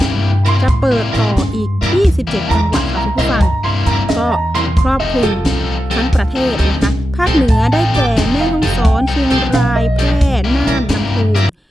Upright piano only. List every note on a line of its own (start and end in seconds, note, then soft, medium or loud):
0.00 0.44 G5 medium
0.43 0.46 B5 medium
0.48 0.68 C6 loud
0.64 0.70 B5 medium
0.69 2.01 C6 medium
2.47 2.53 A5 medium
2.51 2.72 A#5 medium
2.74 2.95 C6 medium
2.97 3.18 A#5 medium
3.18 3.40 D#5 medium
3.37 3.43 A5 medium
3.42 3.63 A#5 medium
3.64 3.86 C6 medium
3.87 4.08 A#5 medium
4.09 4.31 D#5 medium
4.27 4.35 A5 medium
4.32 4.54 A#5 medium
4.55 4.76 C6 medium
4.77 4.99 C6 medium
5.00 5.22 D#5 medium
5.23 6.55 F4 medium
5.23 6.55 A4 loud
7.50 7.71 A5 medium
7.72 8.38 G5 medium
8.40 8.84 F5 medium
8.81 8.87 F#5 medium
8.86 9.51 G5 loud
9.54 9.75 F5 medium
9.76 10.20 D#5 loud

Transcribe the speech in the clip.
3 จะเปิดต่ออีก 27 จังหวัดค่ะคุณผู้ฟัง ก็ครอบคลุมทั้งประเทศนะคะ ภาคเหนือได้แก่แม่ฮ่องสอน เชียงราย แพร่น่านลำพูน